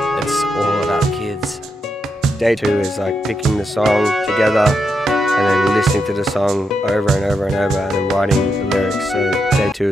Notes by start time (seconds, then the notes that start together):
Already playing: C#3 E3 E4 G#4 C#5
0.02 shaker
0.22 D3 G#4, cajon slap
0.61 E3, shaker
0.82 cajon slap, shaker
1.01 F#2 F#4, cajon bass, shaker
1.43 cajon slap
1.63 shaker
1.83 C#5, shaker
2.04 cajon slap
2.23 A3, cajon bass, shaker
2.44 shaker
2.65 C#4, cajon slap
2.84 shaker
3.06 F#4
3.23 cajon slap, shaker
3.43 F#2 F#4, cajon bass, shaker
3.82 C#5 F5, cajon slap
3.87 F#5
4.05 shaker
4.25 B4 C#5 E5, shaker
4.47 cajon slap
4.65 B3 A4 D5, cajon bass, shaker
4.88 shaker
5.07 D4 F#4 B4, cajon slap
5.28 shaker
5.48 F#4, shaker
5.67 cajon slap, shaker
5.87 E3 B4, cajon bass, shaker
6.07 cajon slap
6.27 cajon slap
6.48 shaker
6.71 B4
6.88 cajon slap
7.09 E4, cajon bass, shaker
7.30 cajon bass, shaker
7.49 G#4, cajon bass
7.70 cajon bass, shaker
7.90 B4, cajon slap, shaker
8.10 cajon slap
8.31 B2 B3, cajon bass, shaker
8.35 D4 F#4 B4
8.52 F#4, shaker
8.69 E5, cajon slap
8.74 D4
8.91 B3, shaker
9.10 F#5
9.15 F#4
9.33 B4, cajon slap
9.50 C#3 E3 A3 G#5, cajon bass, shaker
9.54 C#4 C#5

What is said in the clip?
It's all about the kids. Day two is like picking the song together and then listening to the song over and over and over and then writing the lyrics. So day two